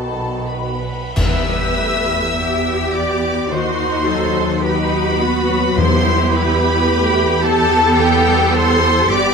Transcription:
0.00 0.91 B1 medium
0.00 0.91 B2 soft
0.00 0.77 D#3 soft
0.00 0.78 B3 soft
0.00 0.50 D#4 soft
0.00 0.77 F#4 soft
0.00 0.78 F#4 soft
0.00 0.50 A4 medium
0.00 0.50 A5 medium
0.00 0.77 B5 soft
0.49 1.17 B4 medium
0.49 1.17 B5 medium
1.17 3.48 E2 medium
1.17 2.91 E2 medium
1.17 3.57 E3 medium
1.17 1.75 B3 medium
1.17 2.33 G4 medium
1.17 2.34 B4 medium
1.17 2.92 E5 medium
1.17 2.95 E6 loud
1.17 concert bass drum medium
1.17 crash medium
1.48 3.56 G3 soft
1.79 2.38 A3 medium
1.79 3.22 E4 soft
2.08 4.61 B4 soft
2.37 3.50 B3 medium
2.37 2.93 G4 medium
2.37 3.50 G4 medium
2.37 3.53 G4 medium
2.65 3.56 E5 medium
2.94 3.56 G4 medium
2.94 3.51 D5 medium
2.94 3.52 D6 medium
3.23 3.56 E4 medium
3.51 5.74 D#2 medium
3.51 5.81 D#3 medium
3.51 4.63 D#4 medium
3.51 4.62 F#4 medium
3.51 4.07 F#4 medium
3.51 4.64 C5 medium
3.51 4.63 C6 medium
3.79 5.81 D#4 soft
4.06 5.47 F#3 medium
4.06 4.63 A4 medium
4.34 4.90 F#4 soft
4.62 5.20 D#4 medium
4.62 5.75 F#4 medium
4.62 5.20 G4 medium
4.62 5.19 B4 medium
4.62 5.75 B4 medium
4.62 5.75 B5 loud
4.91 5.81 F#4 medium
5.20 5.76 B3 medium
5.20 5.78 F#4 medium
5.20 9.10 B4 medium
5.48 5.82 F#3 medium
5.76 9.08 E2 medium
5.76 7.40 E2 loud
5.76 7.97 E3 medium
5.76 6.86 B3 medium
5.76 6.88 E4 medium
5.76 9.11 G4 medium
5.76 6.33 C5 medium
5.76 6.33 C6 loud
6.04 8.25 G3 medium
6.32 6.86 E4 medium
6.32 7.44 B4 medium
6.32 7.44 B5 loud
6.60 7.42 G4 medium
6.87 7.44 A3 medium
6.87 7.69 E4 medium
6.87 7.44 G4 medium
7.15 9.33 E5 medium
7.43 9.11 B3 medium
7.43 8.81 G4 medium
7.43 7.99 A4 medium
7.43 9.09 A4 loud
7.43 7.99 A5 loud
7.71 8.53 E4 medium
7.98 9.33 E3 medium
7.98 8.55 G4 loud
7.98 8.55 G5 loud
8.26 9.33 G3 medium
8.54 9.11 E4 medium
8.54 9.13 C5 loud
8.54 9.13 C6 loud
8.83 9.33 G4 medium
9.12 9.33 G1 medium
9.12 9.33 B3 loud
9.12 9.33 E4 medium
9.12 9.33 G4 loud
9.12 9.33 D5 loud
9.12 9.33 D6 loud

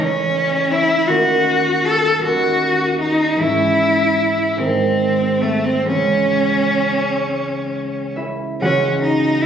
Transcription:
0.00 1.12 A1 soft
0.00 1.12 E3 soft
0.00 1.08 A3 soft
0.00 0.73 C#4 medium
0.00 1.08 C#4 soft
0.71 1.10 E4 medium
1.08 2.19 D#2 soft
1.08 2.22 D#3 soft
1.08 2.22 A3 soft
1.08 2.22 C#4 soft
1.08 1.86 F#4 medium
1.85 2.23 A4 medium
2.19 3.41 D#2 soft
2.19 3.41 D#3 soft
2.19 2.99 F#4 medium
2.25 3.41 A3 soft
2.25 3.37 C#4 soft
3.00 3.40 D#4 medium
3.36 4.56 G#2 soft
3.36 4.63 E3 soft
3.36 4.58 G#3 soft
3.36 4.60 E4 medium
3.41 4.63 C#4 soft
4.56 5.89 G#2 soft
4.56 5.89 D#3 soft
4.56 5.84 G#3 soft
4.56 5.43 C4 medium
4.61 5.89 D#4 soft
5.41 5.66 A3 medium
5.64 5.87 C4 medium
5.85 8.61 C#2 soft
5.85 8.61 E3 soft
5.85 8.62 G#3 soft
5.85 8.17 C#4 medium
5.85 8.63 C#4 soft
8.16 9.45 E4 medium
8.16 9.45 E5 medium
8.61 9.45 C#2 medium
8.61 9.45 C#3 soft
8.61 9.45 E3 soft
8.61 9.45 G#3 soft
8.61 8.98 C#4 medium
8.61 9.45 C#4 soft
8.61 9.45 F#4 medium
8.61 9.45 F#5 medium
9.02 9.43 D#4 medium
9.42 9.45 E4 medium

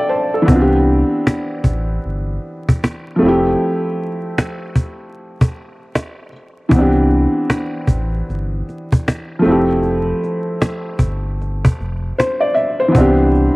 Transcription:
0.00 0.34 A4 medium
0.00 0.50 D5 medium
0.00 0.50 F5 medium
0.00 0.50 G5 medium
0.09 0.32 C5 medium
0.09 0.45 A5 medium
0.34 0.71 A4 medium
0.42 3.14 E3 medium
0.42 3.15 B3 medium
0.48 1.03 C2 loud
0.48 3.17 C4 medium
0.48 3.18 D4 medium
0.48 cajon bass loud
0.55 0.59 F4 medium
0.61 3.23 G4 medium
1.27 cajon slap loud
1.64 1.99 A1 loud
1.64 cajon bass medium
1.64 cajon slap soft
2.05 2.38 G1 loud
2.69 cajon bass loud
2.84 cajon slap medium
3.16 6.26 F3 medium
3.16 6.27 A3 medium
3.22 3.56 F1 medium
3.22 6.29 C4 medium
3.22 6.31 E4 medium
3.28 6.32 G4 medium
4.38 cajon slap loud
4.76 cajon bass medium
4.76 cajon slap soft
5.41 cajon bass loud
5.95 cajon slap medium
6.69 7.27 C2 loud
6.69 9.39 E3 medium
6.69 9.40 B3 medium
6.69 cajon bass loud
6.75 9.42 C4 medium
6.75 9.44 D4 medium
6.81 9.45 G4 medium
7.11 cajon slap soft
7.50 cajon slap loud
7.87 8.22 A1 medium
7.87 cajon bass medium
7.87 cajon slap soft
8.29 8.62 G1 loud
8.29 cajon slap soft
8.69 cajon slap soft
8.92 cajon bass medium
9.08 cajon slap loud
9.39 12.49 F3 medium
9.39 12.51 A3 medium
9.45 10.13 F1 medium
9.45 12.52 C4 medium
9.45 12.54 E4 medium
9.45 cajon slap soft
9.51 12.55 G4 medium
9.83 cajon slap soft
10.23 cajon slap soft
10.62 cajon slap loud
10.99 11.67 G1 medium
10.99 cajon bass medium
10.99 cajon slap soft
11.42 cajon slap soft
11.65 cajon bass loud
11.80 12.13 F1 medium
11.80 cajon slap soft
12.19 12.41 C5 medium
12.19 cajon slap loud
12.41 12.55 D5 medium
12.54 12.78 E5 medium
12.54 cajon slap soft
12.80 13.17 C5 medium
12.88 13.55 E3 medium
12.88 13.55 B3 medium
12.95 13.50 C2 loud
12.95 13.55 C4 medium
12.95 13.55 D4 medium
12.95 cajon bass loud
13.01 13.55 G4 medium
13.35 cajon slap soft

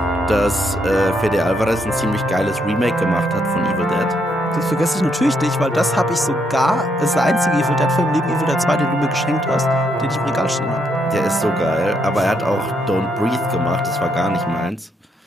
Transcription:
0.00 0.34 F2 medium
0.00 0.88 F5 loud
0.42 0.83 G2 medium
0.91 1.32 A2 medium
0.91 1.84 D5 medium
1.39 1.80 A#2 medium
1.87 2.28 C3 medium
1.87 2.80 C5 medium
2.36 2.76 D3 medium
2.83 3.23 E3 medium
2.83 3.76 C5 medium
3.31 3.71 G3 medium
3.80 4.20 F3 medium
3.80 5.19 A4 loud
4.27 4.68 E3 medium
4.74 5.15 D3 medium
5.23 5.64 C3 medium
5.23 5.64 A4 medium
5.71 6.11 A#2 medium
5.71 7.09 A#4 medium
6.19 6.58 D3 medium
6.66 7.57 F3 medium
7.12 7.52 G5 loud
7.59 7.99 C3 medium
7.59 8.50 A5 loud
8.06 8.26 D3 medium
8.30 8.49 E3 medium
8.53 8.93 F3 medium
8.53 9.44 F5 loud
9.00 9.40 D3 medium
9.47 9.87 C3 medium
9.47 10.39 E5 loud
9.94 10.35 A#2 medium
10.41 10.63 C3 medium
10.41 11.38 E5 loud
10.67 10.88 D3 medium
10.92 11.13 E3 medium
11.15 11.37 G3 medium
11.40 11.62 F3 medium
11.40 14.71 F5 medium
11.66 11.88 D3 medium
11.90 12.12 C3 medium
12.16 12.37 A#2 medium
12.41 12.62 A2 medium
12.66 12.87 C3 medium
12.91 13.12 A#2 medium
13.16 13.36 A2 medium
13.40 13.82 C3 medium
13.89 14.10 D3 medium
14.14 14.35 E3 medium
14.39 14.71 F3 medium

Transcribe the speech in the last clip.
dass äh, Fede Alvarez ein ziemlich geiles Remake gemacht hat von Evil Dead. Das vergesse ich natürlich nicht, weil das habe ich sogar, das ist der einzige Evil Dead Film neben Evil Dead 2, den du mir geschenkt hast, den ich im Regal stehen habe. Der ist so geil, aber er hat auch Don't Breathe gemacht, das war gar nicht meins.